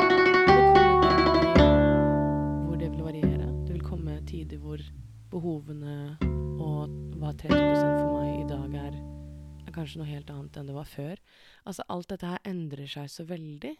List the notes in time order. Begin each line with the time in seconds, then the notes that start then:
Already playing: A1 D4 E4
0.02 F#4
0.10 F#4
0.17 F#4
0.25 F#4
0.34 F#4
0.47 D2 G4
0.75 F#4
1.02 E4
1.10 E4
1.18 E4
1.26 E4
1.34 E4
1.42 E4
1.55 D2 D4
3.23 D2
4.99 A1
6.21 D2
7.49 D2 D4